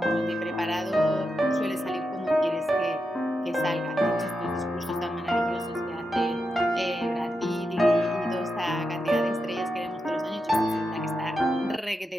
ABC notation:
X:1
M:9/8
L:1/8
Q:3/8=47
K:Bb
V:1 name="Grand piano"
c2 e d2 e d2 c | d3 f2 g f3 | e3 d3 a2 g |]
V:2 name="Grand piano"
A,,, A,, E, C ^F E F C E, | B,,, F,, F, B, F B, F B, F, | B,,, B,, E, B, _G E A,,, E, [CF] |]